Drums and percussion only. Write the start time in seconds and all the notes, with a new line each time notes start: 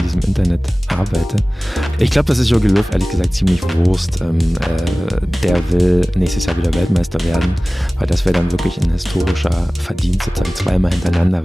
0.13 kick, closed hi-hat
0.22 open hi-hat
0.37 kick
0.45 closed hi-hat
0.68 kick, open hi-hat
0.83 closed hi-hat
0.91 clap
1.06 closed hi-hat
1.15 open hi-hat
1.38 kick, closed hi-hat
1.61 open hi-hat
1.76 closed hi-hat
1.84 clap
1.99 closed hi-hat
2.08 kick, open hi-hat
2.31 closed hi-hat
2.54 kick, open hi-hat
2.69 closed hi-hat
2.77 clap
2.92 kick, closed hi-hat
3.01 open hi-hat
3.24 kick, closed hi-hat
3.47 snare, open hi-hat
3.62 closed hi-hat
3.71 clap
3.85 kick, closed hi-hat
3.94 open hi-hat
4.09 kick
4.17 closed hi-hat
4.40 kick, open hi-hat
4.55 closed hi-hat
4.64 clap
4.78 closed hi-hat
4.87 snare, open hi-hat
5.10 kick, closed hi-hat
5.33 snare, open hi-hat
5.48 closed hi-hat
5.57 clap
5.71 closed hi-hat
5.80 kick, open hi-hat
6.03 closed hi-hat
6.26 kick, open hi-hat
6.41 closed hi-hat
6.50 clap
6.64 kick, closed hi-hat
6.73 snare, open hi-hat
6.96 kick, closed hi-hat
7.19 snare, open hi-hat
7.34 closed hi-hat
7.43 clap
7.57 kick, closed hi-hat
7.66 open hi-hat
7.81 kick
7.89 closed hi-hat
8.12 kick, open hi-hat
8.27 closed hi-hat
8.36 clap
8.50 closed hi-hat
8.59 snare, open hi-hat
8.82 kick, closed hi-hat
9.05 snare, open hi-hat
9.20 closed hi-hat
9.29 clap
9.44 closed hi-hat
9.52 kick, open hi-hat
9.75 closed hi-hat
9.98 kick, open hi-hat
10.13 closed hi-hat
10.22 clap
10.36 kick, closed hi-hat
10.45 snare, open hi-hat
10.60 snare, closed hi-hat
10.68 kick, closed hi-hat
10.92 snare, open hi-hat
11.06 closed hi-hat
11.15 clap